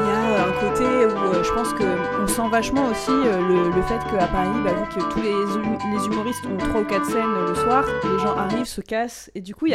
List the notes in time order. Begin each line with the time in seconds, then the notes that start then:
Already playing: D2 F#3 A4
0.05 D5, closed hi-hat, low agogo
0.14 maracas
0.21 F#3 A3 C#4 A4 B4 C#6, closed hi-hat, maracas
0.37 D2, snare, closed hi-hat, low agogo, maracas
0.53 F#5, closed hi-hat, low agogo, maracas
0.60 maracas
0.67 F#3 A3 C#4 A4, closed hi-hat
0.71 E3
0.83 A1 E3 A3 D4 A4 E5, kick, closed hi-hat, low agogo, maracas
1.00 E5, closed hi-hat, maracas
1.09 maracas
1.15 E3 A3 D4 G4 A4 D6, closed hi-hat, low agogo, maracas
1.19 E3
1.26 maracas
1.31 A1 E3 A4, snare, closed hi-hat, maracas
1.47 D6, closed hi-hat, low agogo, maracas
1.57 maracas
1.63 E3 A3 D4 A4 D6, snare, closed hi-hat, low agogo
1.79 G1 G3 B3 D4 G4 B4 G5, kick, closed hi-hat, maracas
1.89 maracas
1.95 G5, closed hi-hat, low agogo
2.04 maracas
2.10 B3 D4 G4 D6, closed hi-hat, maracas
2.28 G1, snare, closed hi-hat, low agogo, maracas
2.44 B5, closed hi-hat, low agogo
2.53 maracas
2.59 B3 D4 G4, closed hi-hat
2.75 A1 E3 A3 D4 A4 E5, kick, crash, low agogo, maracas
2.84 maracas
2.91 G4 E5, closed hi-hat, maracas
3.07 E3 A3 D4 A4 D6, closed hi-hat, low agogo, maracas
3.22 A1 F#4, snare, closed hi-hat
3.32 maracas
3.39 G4 D6, closed hi-hat, low agogo
3.54 E3 A3 D4 G4 A4 D6, closed hi-hat, low agogo
3.64 maracas
3.70 D2 F#3 A3 F#4 A4 D5, muted steel-string acoustic guitar stroke, kick, closed hi-hat
3.87 D5, closed hi-hat, low agogo, maracas
4.03 F#3 A3 C#4 F#4 A4 C#6, closed hi-hat
4.12 maracas
4.20 D2 E4, snare, closed hi-hat, low agogo, maracas
4.35 D4 F#5, closed hi-hat, low agogo, maracas
4.45 maracas
4.50 F#3 A3 C#4 D4 A4, closed hi-hat
4.66 A1 E3 A3 D4 E4 A4 E5, kick, closed hi-hat, low agogo, maracas
4.76 maracas
4.83 E5, closed hi-hat, maracas
4.99 E3 A3 D4 A4 D6, closed hi-hat, low agogo, maracas
5.15 A1 E4, snare, closed hi-hat
5.24 maracas
5.31 D6, closed hi-hat, low agogo
5.47 E3 A3 D4 A4 D6, closed hi-hat, low agogo
5.63 G1 B3 D4 G4 G5, kick, closed hi-hat
5.80 G5, closed hi-hat, low agogo, maracas
5.94 B3 D4 G4 D6, closed hi-hat
6.04 maracas
6.11 G1, snare, closed hi-hat, low agogo, maracas
6.27 B5, closed hi-hat, low agogo
6.37 maracas
6.43 B3 D4 G4, closed hi-hat
6.58 A1 E3 A3 D4 A4 E5, kick, closed hi-hat, low agogo, maracas
6.75 E5, closed hi-hat, maracas
6.90 E3 A3 D4 D6, muted steel-string acoustic guitar stroke, closed hi-hat, low agogo, maracas
6.95 D4
7.07 A1 A4, snare, closed hi-hat
7.22 D6, closed hi-hat, low agogo
7.38 E3 A3 D4 A4 D6, closed hi-hat, low agogo
7.47 maracas
7.54 D2 F#3 A3 C#4 A4 D5, kick, closed hi-hat
7.70 D5, closed hi-hat, low agogo, maracas
7.85 F#3 A3 C#4 A4 B4 C#6, closed hi-hat
7.94 maracas
8.01 D2 A4, snare, closed hi-hat, low agogo, maracas
8.18 A4 F#5, closed hi-hat, low agogo, maracas
8.26 maracas
8.32 F#3 A3 C#4 F#4 A4, closed hi-hat
8.49 A1 E3 A3 D4 E4 A4 E5, kick, closed hi-hat, low agogo, maracas